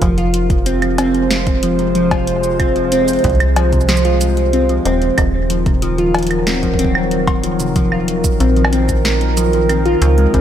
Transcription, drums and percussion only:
0.02 kick loud
0.02 closed hi-hat medium
0.18 closed hi-hat soft
0.34 closed hi-hat loud
0.50 kick loud
0.50 closed hi-hat soft
0.66 closed hi-hat medium
0.82 closed hi-hat soft
0.82 claves medium
0.98 closed hi-hat medium
0.98 cowbell medium
1.14 closed hi-hat soft
1.31 snare loud
1.31 closed hi-hat medium
1.47 kick loud
1.47 closed hi-hat soft
1.63 closed hi-hat loud
1.79 closed hi-hat soft
1.95 closed hi-hat medium
2.11 kick loud
2.11 closed hi-hat soft
2.11 cowbell medium
2.27 closed hi-hat loud
2.44 closed hi-hat soft
2.44 cabasa medium
2.60 kick loud
2.60 closed hi-hat medium
2.60 claves medium
2.76 closed hi-hat soft
2.92 closed hi-hat loud
3.08 closed hi-hat soft
3.08 cabasa medium
3.13 closed hi-hat soft
3.19 closed hi-hat soft
3.24 kick loud
3.24 closed hi-hat medium
3.30 closed hi-hat soft
3.35 closed hi-hat soft
3.40 closed hi-hat soft
3.40 claves medium
3.56 closed hi-hat loud
3.56 cowbell medium
3.73 kick medium
3.73 closed hi-hat soft
3.73 cabasa soft
3.81 cabasa soft
3.89 snare loud
3.89 closed hi-hat medium
3.89 cabasa medium
3.97 cabasa medium
4.05 closed hi-hat soft
4.21 closed hi-hat loud
4.21 cabasa medium
4.37 closed hi-hat soft
4.53 closed hi-hat medium
4.69 closed hi-hat soft
4.85 closed hi-hat loud
5.02 closed hi-hat soft
5.18 kick loud
5.18 closed hi-hat medium
5.18 claves medium
5.50 closed hi-hat loud
5.66 kick loud
5.66 closed hi-hat soft
5.82 closed hi-hat medium
5.98 closed hi-hat soft
6.14 closed hi-hat soft
6.14 cowbell medium
6.19 closed hi-hat medium
6.23 closed hi-hat medium
6.27 closed hi-hat medium
6.31 closed hi-hat soft
6.31 claves medium
6.47 snare loud
6.47 closed hi-hat medium
6.63 kick soft
6.63 closed hi-hat soft
6.74 kick medium
6.79 closed hi-hat loud
6.84 kick medium
6.95 claves medium
7.11 closed hi-hat medium
7.27 kick loud
7.27 closed hi-hat soft
7.27 cowbell medium
7.44 closed hi-hat medium
7.60 closed hi-hat soft
7.60 cabasa medium
7.76 kick loud
7.76 closed hi-hat medium
7.92 claves soft
8.08 closed hi-hat loud
8.24 kick loud
8.24 cabasa medium
8.40 closed hi-hat medium
8.56 closed hi-hat soft
8.65 cowbell medium
8.65 claves medium
8.73 closed hi-hat medium
8.89 kick medium
8.89 closed hi-hat soft
8.89 cabasa medium
9.05 snare loud
9.05 closed hi-hat medium
9.21 closed hi-hat soft
9.37 closed hi-hat medium
9.37 cabasa medium
9.53 closed hi-hat soft
9.69 closed hi-hat medium
9.69 claves soft
9.86 closed hi-hat soft
10.02 closed hi-hat medium
10.18 closed hi-hat soft
10.34 kick loud
10.34 closed hi-hat medium

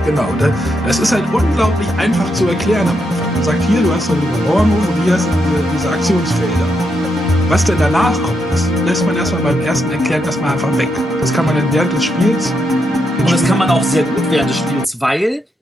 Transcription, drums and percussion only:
0.04 cabasa soft
0.16 high conga medium
0.16 cabasa medium
0.28 cabasa soft
0.40 cabasa medium
0.53 cabasa soft
0.65 high conga soft
0.65 cabasa medium
0.77 cabasa soft
0.90 cabasa medium
1.02 high conga medium
1.02 cabasa soft
1.14 cabasa medium
1.26 cabasa soft
1.39 cabasa medium
1.51 high conga soft
1.51 cabasa soft
1.63 high conga soft
1.63 cabasa medium
1.76 cabasa soft
1.88 cabasa medium
2.00 high conga medium
2.00 cabasa soft
2.13 cabasa medium
2.25 cabasa soft
2.37 cabasa medium
2.50 high conga soft
2.50 cabasa soft
2.62 cabasa medium
2.74 cabasa soft
2.86 high conga medium
2.86 cabasa medium
2.99 cabasa soft
3.11 cabasa medium
3.23 cabasa soft
3.35 high conga soft
3.35 cabasa medium
3.48 cabasa soft
3.60 cabasa medium
3.72 high conga medium
3.72 cabasa soft
3.84 cabasa medium
3.97 cabasa soft
4.09 cabasa medium
4.21 high conga soft
4.21 cabasa soft
4.34 cabasa medium
4.46 cabasa soft
4.58 high conga medium
4.58 cabasa medium
4.71 cabasa soft
4.83 cabasa medium
4.95 cabasa soft
5.08 high conga soft
5.08 cabasa medium
5.20 cabasa soft
5.32 cabasa medium
5.44 high conga medium
5.44 cabasa soft
5.57 cabasa medium
5.69 cabasa soft
5.81 cabasa medium
5.94 high conga soft
5.94 cabasa soft
6.06 cabasa medium
6.18 cabasa soft
6.30 high conga medium
6.30 cabasa medium
6.43 cabasa soft
6.55 cabasa medium
6.67 cabasa soft
6.80 high conga soft
6.80 cabasa medium
6.92 cabasa soft
7.04 cabasa medium
7.17 high conga medium
7.17 cabasa soft
7.29 cabasa medium
7.41 cabasa soft
7.53 cabasa medium
7.66 high conga soft
7.66 cabasa soft
7.78 cabasa medium
7.90 cabasa soft
8.03 high conga medium
8.03 cabasa medium
8.15 cabasa soft
8.27 cabasa medium
8.40 cabasa soft
8.52 high conga soft
8.52 cabasa medium
8.64 cabasa soft
8.76 cabasa medium
8.89 high conga medium
8.89 cabasa soft
9.01 cabasa medium
9.13 cabasa soft
9.26 cabasa medium
9.38 high conga soft
9.38 cabasa soft
9.50 high conga soft
9.50 cabasa medium
9.62 cabasa soft
9.75 cabasa medium
9.87 high conga medium
9.87 cabasa soft
9.99 cabasa medium
10.12 cabasa soft
10.24 cabasa medium
10.36 high conga soft
10.36 cabasa soft
10.49 cabasa medium
10.61 cabasa soft
10.73 high conga medium
10.73 cabasa medium
10.85 cabasa soft
10.98 cabasa medium
11.10 cabasa soft
11.22 high conga soft
11.22 cabasa medium
11.35 cabasa soft
11.47 cabasa medium
11.59 high conga medium
11.59 cabasa soft
11.72 cabasa loud
11.84 cabasa soft
11.96 cabasa medium
12.08 high conga soft
12.08 cabasa soft
12.21 cabasa medium
12.33 cabasa soft
12.45 high conga medium
12.45 cabasa medium
12.58 cabasa soft
12.70 cabasa medium
12.82 cabasa soft
12.95 high conga soft
12.95 cabasa medium
13.07 cabasa soft
13.19 cabasa medium
13.31 high conga medium
13.31 cabasa soft
13.44 cabasa medium
13.56 cabasa soft
13.68 cabasa medium
13.81 high conga soft
13.81 cabasa soft
13.93 cabasa medium
14.05 cabasa soft
14.17 high conga medium
14.17 cabasa medium
14.30 cabasa soft
14.42 cabasa medium
14.55 cabasa soft
14.67 high conga soft
14.67 cabasa medium
14.79 cabasa soft

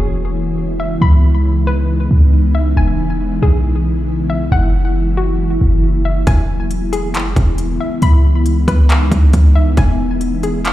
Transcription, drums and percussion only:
6.27 kick loud
6.27 closed hi-hat medium
6.71 closed hi-hat medium
6.93 closed hi-hat medium
7.14 clap loud
7.14 closed hi-hat medium
7.36 kick medium
7.36 closed hi-hat medium
7.58 closed hi-hat medium
8.02 closed hi-hat medium
8.46 closed hi-hat medium
8.68 kick medium
8.68 closed hi-hat medium
8.90 clap loud
8.90 closed hi-hat medium
9.12 kick medium
9.12 closed hi-hat medium
9.33 kick medium
9.33 closed hi-hat medium
9.77 kick loud
9.77 closed hi-hat medium
10.21 closed hi-hat medium
10.43 closed hi-hat medium
10.65 clap loud
10.65 closed hi-hat medium

